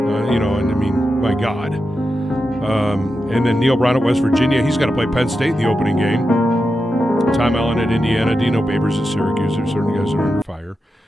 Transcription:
0.00 0.24 A#2 medium
0.00 0.29 F3 medium
0.00 0.26 G#3 soft
0.00 0.30 C#4 medium
0.00 1.58 G#4 medium
0.00 0.30 A#4 medium
0.00 0.29 C5 medium
0.28 1.25 D#2 medium
0.62 1.27 C3 soft
0.95 1.27 C4 soft
1.28 2.27 G#2 medium
1.64 2.29 D#3 soft
1.97 2.29 C4 soft
2.30 3.29 C#2 soft
2.30 3.35 C4 medium
2.47 3.29 G#2 soft
2.65 2.98 C#3 soft
2.82 3.31 F3 soft
2.99 3.31 C#3 soft
3.16 3.32 G#3 soft
3.33 3.64 F#2 soft
3.33 4.01 A#3 medium
3.49 3.81 C#3 soft
3.66 3.99 F#2 soft
3.83 4.15 C#3 soft
4.00 4.31 F#2 soft
4.00 4.34 C#4 medium
4.16 4.31 C#3 soft
4.32 5.28 F2 soft
4.32 5.94 D#4 medium
4.49 5.29 C#3 soft
4.64 4.96 F3 soft
4.80 5.29 G#3 soft
4.98 5.30 F3 soft
5.15 5.31 C#4 soft
5.32 6.28 G#2 medium
5.48 6.28 D#3 soft
5.64 5.93 F#3 soft
5.64 6.26 G#5 soft
5.79 6.10 C4 soft
5.95 6.28 F#3 soft
6.11 6.28 C4 soft
6.28 6.60 A#2 medium
6.28 6.93 A#3 medium
6.45 6.75 F3 soft
6.62 6.92 A#2 soft
6.77 7.10 F3 soft
6.92 7.25 A#2 soft
6.92 7.01 C4 medium
7.00 7.09 A#3 medium
7.09 7.27 F3 soft
7.09 7.18 G#3 medium
7.17 7.26 A#3 medium
7.27 8.21 D#2 soft
7.27 8.27 C#4 medium
7.43 8.21 A#2 soft
7.59 7.91 D#3 soft
7.74 8.22 F#3 soft
7.92 8.23 D#3 soft
8.08 8.23 A#3 soft
8.23 8.55 G#2 soft
8.23 8.85 C4 medium
8.39 8.70 D#3 soft
8.56 8.87 G#2 soft
8.72 9.03 D#3 soft
8.89 9.19 G#2 soft
9.04 9.35 D#3 soft
9.19 9.51 G#2 soft
9.19 9.56 A#3 medium
9.36 9.70 D#3 soft
9.53 9.86 G#2 soft
9.57 9.68 C4 soft
9.67 9.77 A#3 soft
9.71 10.05 D#3 soft
9.76 9.86 G#3 soft
9.85 10.21 G#2 soft
9.85 9.96 A#3 soft
10.06 10.22 D#3 soft
10.18 10.42 C#2 soft
10.18 10.42 D#4 medium
10.38 10.42 G#2 soft

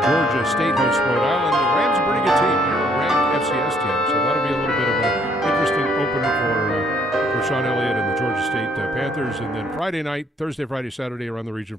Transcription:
0.02 2.25 F1 medium
0.02 0.43 C5 medium
0.02 0.74 D5 medium
0.02 0.74 F5 medium
0.02 0.78 G#5 loud
0.22 0.52 C2 medium
0.41 0.71 G#3 medium
0.41 0.80 D5 medium
0.59 0.89 C4 medium
0.77 1.08 D4 medium
0.77 1.17 A#4 medium
0.77 1.53 A#5 loud
0.96 1.27 G#4 medium
1.16 2.32 G#4 medium
1.16 1.46 C5 medium
1.35 1.65 G#4 medium
1.52 1.83 C5 medium
1.52 2.25 F5 medium
1.52 2.25 G#5 medium
1.52 2.28 C6 loud
1.72 2.02 D4 medium
1.90 2.21 C4 medium
2.09 2.29 C2 medium
2.27 4.63 F#1 medium
2.27 2.73 A4 medium
2.27 3.07 D5 medium
2.27 3.07 F#5 medium
2.27 3.09 A5 loud
2.48 2.82 F#2 medium
2.68 3.03 A3 medium
2.68 3.15 F#4 medium
2.90 3.23 C4 medium
3.09 3.43 D4 medium
3.09 4.24 F#5 medium
3.09 4.24 A5 medium
3.09 4.28 D6 loud
3.14 4.68 A4 medium
3.31 3.62 A4 medium
3.51 3.82 C5 medium
3.70 4.01 A4 medium
3.89 4.21 C5 medium
4.08 4.40 D4 medium
4.27 4.59 C4 medium
4.47 4.67 F#2 medium
4.65 6.21 G1 medium
4.65 5.17 B4 medium
4.85 5.17 D2 medium
5.03 5.36 G3 medium
5.03 5.43 F5 loud
5.24 5.56 B3 medium
5.42 5.76 D4 medium
5.42 6.21 B4 medium
5.42 6.21 D5 medium
5.42 5.87 D5 medium
5.42 6.25 G5 medium
5.63 5.96 G4 medium
5.83 6.17 D4 medium
5.83 6.27 B4 medium
6.04 6.25 B3 medium
6.23 7.10 G#1 medium
6.23 6.70 C5 medium
6.23 7.13 F5 medium
6.46 6.82 D#2 medium
6.69 7.05 D#3 medium
6.69 7.13 D#5 medium
6.90 7.13 C4 medium
7.12 8.94 G1 medium
7.12 8.94 G4 medium
7.12 8.94 C5 medium
7.12 8.97 D#5 medium
7.12 9.39 G5 medium
7.37 7.74 G2 soft
7.60 7.97 D#3 soft
7.84 8.21 C4 soft
8.07 8.44 D#3 soft
8.30 8.67 D#4 medium
8.53 8.89 C4 medium
8.76 8.98 D#3 soft
8.99 9.79 G1 medium
9.21 9.57 D2 soft
9.43 9.77 D3 soft
9.65 9.79 B3 soft

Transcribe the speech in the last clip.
Georgia State hosts Rhode Island. The Rams are a pretty good team. They're a ranked FCS team, so that'll be a little bit of an interesting opener for uh, for Shawn Elliott and the Georgia State uh, Panthers. And then Friday night, Thursday, Friday, Saturday around the region.